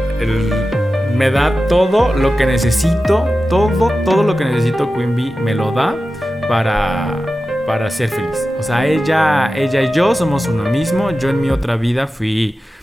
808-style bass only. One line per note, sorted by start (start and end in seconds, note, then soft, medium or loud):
0.00 0.22 G1 loud
0.20 0.70 G#1 loud
0.72 1.33 G2 loud
1.36 1.76 G#1 loud
1.99 2.60 G#1 loud
2.62 3.03 C2 loud
3.05 4.06 D#2 loud
4.10 4.71 D#3 loud
11.50 11.63 G1 loud